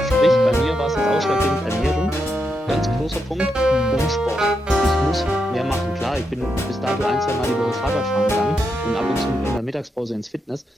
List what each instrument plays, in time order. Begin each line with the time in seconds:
0.00 muted trumpet C#5
0.10 upright bass G#2, tenor saxophone C4, muted trumpet C5, brush sweep, kick, snare, crash
0.38 muted upright bass stroke
0.52 upright bass D#2, tenor saxophone A#3, muted trumpet A#4, kick, snare, hi-hat pedal
0.95 upright bass G2, grand piano G3 A#3 C4 D#4, tenor saxophone G#3, muted trumpet G#4, brush sweep, kick, snare
1.22 tenor saxophone G3, muted trumpet G4
1.39 upright bass F2, kick, snare, hi-hat pedal
1.55 snare
1.61 tenor saxophone E3 F3, muted trumpet E4
1.69 muted trumpet F4, snare
1.80 upright bass D#2, tenor saxophone F#3, muted trumpet F#4, brush sweep, kick, snare
2.08 tenor saxophone D#3, muted trumpet D#4, ride
2.12 snare
2.26 upright bass C#2, hi-hat pedal
2.55 muted upright bass stroke
2.68 upright bass G#1, grand piano F#3 A#3 C4 F4, brush sweep, kick, snare
3.11 upright bass C2, kick, snare, hi-hat pedal
3.39 tenor saxophone C#4, muted trumpet C#5
3.55 upright bass C#2, tenor saxophone C4, muted trumpet C5, brush sweep, kick, snare
3.97 upright bass D#2, tenor saxophone A#3, muted trumpet A#4, kick, snare, hi-hat pedal
4.28 snare
4.38 upright bass C#2, tenor saxophone G#3, muted trumpet G#4, brush sweep, kick, snare
4.67 grand piano F3 C4 D#4 F4, tenor saxophone G3, muted trumpet G4, kick, ride
4.84 upright bass D#2, hi-hat pedal
5.10 tenor saxophone F3, muted trumpet F4, snare
5.25 upright bass G2, tenor saxophone G3, muted trumpet G4, brush sweep, kick, snare
5.54 tenor saxophone F3, muted trumpet F4
5.70 upright bass F2, kick, snare, hi-hat pedal
5.99 snare
6.14 upright bass E2, brush sweep, kick, snare
6.28 upright bass C2
6.40 upright bass A#1, grand piano A#3 C4 E4 G4
6.57 upright bass G2, kick, snare, hi-hat pedal
6.86 tenor saxophone G3, muted trumpet G4, snare
7.00 upright bass F2, tenor saxophone G#3, muted trumpet G#4, brush sweep, kick, snare
7.28 snare
7.39 upright bass G#2, tenor saxophone G#3, grand piano G#3, muted trumpet G#4, kick, hi-hat pedal
7.43 tenor saxophone A#3, grand piano C4 D#4 G4, muted trumpet A#4, snare
7.71 snare
7.86 upright bass G2, tenor saxophone C4, muted trumpet C5, brush sweep, kick, snare
8.28 upright bass F2, tenor saxophone G#3, muted trumpet G#4, kick, snare, hi-hat pedal
8.57 tenor saxophone A#3, muted trumpet A#4, kick, ride
8.72 upright bass D#2, brush sweep
9.00 grand piano G#3 C#4 F4 F#4, muted upright bass stroke
9.15 upright bass C#2, kick, snare, hi-hat pedal
9.43 grand piano A#3 C4 D#4 G#4, snare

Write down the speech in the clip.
Sprich, mhm. bei mir war es jetzt ausschlaggebend Ernährung, ganz mhm. großer Punkt, mhm. und Sport. Ich muss mehr machen. Klar, ich bin bis dato ein, zwei Mal die Woche Fahrrad fahren gegangen und ab und zu in der Mittagspause ins Fitness.